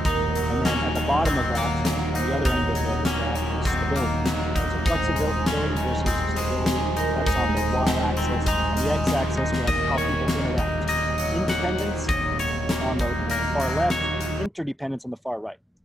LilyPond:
<<
  \new Staff \with { instrumentName = "Vibraphone" } { \time 4/4 \key ees \dorian \tempo 4 = 100 bes'4 r8 ees''4 des''4 c''8 | des''8 des''4 r8 ees''4 ees''4 | c''4 r8 ees''4 c''4 bes'8 | c''8 c''4 r8 ees''4 ees''4 |
bes'4 r8 ees''4 des''4 c''8 | des''8 des''4 r8 ees''4 ees''4 | }
  \new Staff \with { instrumentName = "Brass ensemble" } { \time 4/4 \key ees \dorian << { ges''1~ | ges''1 | aes''1~ | aes''1 |
ees''1 | f''1 | } \\ { <des bes' ees''>1~ | <des bes' ees''>1 | <ees' aes' c''>1~ | <ees' aes' c''>1 |
<des' ges' bes'>1~ | <des' ges' bes'>1 | } >> }
  \new Staff \with { instrumentName = "Clean electric guitar" } { \time 4/4 \key ees \dorian ees'4 des'4 c'8 bes4. | ees'4 des'4 c'8 bes4. | ees'4 des'4 c'8 aes4 r8 | ees'4 r8 c'8 ees'4. r8 |
ees''8 des''4 r8 ees''4 ges''8. r16 | ees''8 des''4 r8 bes'4 des''8. r16 | }
  \new Staff \with { instrumentName = "Clean electric guitar" } { \clef bass \time 4/4 \key ees \dorian ees,8 ges8 bes8 ees8 ges8 ees8 ges8 ees'8 | ees,8 ges8 bes8 ees8 ges8 ees8 ges8 ees'8 | aes,8 aes4 ees8 aes8 ees8 aes8 ees'8 | aes,8 aes8 c'8 ees8 aes8 ees8 aes8 ees'8 |
ees,8 ees8 bes8 ees'8 bes8 ges8 bes8 ees8 | ees,8 ees8 bes8 ees'8 bes8 ges8 bes8 ees8 | }
  \new Staff \with { instrumentName = "Fingered electric bass" } { \clef bass \time 4/4 \key ees \dorian ees,,1 | ees,,1 | ees,,1 | ees,,1 |
ees,,1 | ees,,1 | }
  \new DrumStaff \with { instrumentName = "Drums" } \drummode { \time 4/4 <hh bd>8 hh8 <hh sn>8 hh8 <hh bd>8 hh8 <hh sn>8 hh8 | <hh bd>8 hh8 <hh sn>8 hh8 <hh bd>8 hh8 <hh sn>8 <hh bd>8 | <hh bd>8 hh8 <hh sn>8 hh8 <hh bd>8 hh8 <hh sn>8 hh8 | <hh bd>8 hh8 <hh sn>8 hh8 <hh bd>8 hh8 <hh sn>8 tommh16 sn16 |
<cymc bd>8 hh8 <hh sn>8 <hh bd>8 hh8 hh8 <hh sn>8 hh8 | <hh bd>8 hh8 <hh sn>8 <hh bd>8 hh8 hh8 <hh sn>8 hh8 | }
>>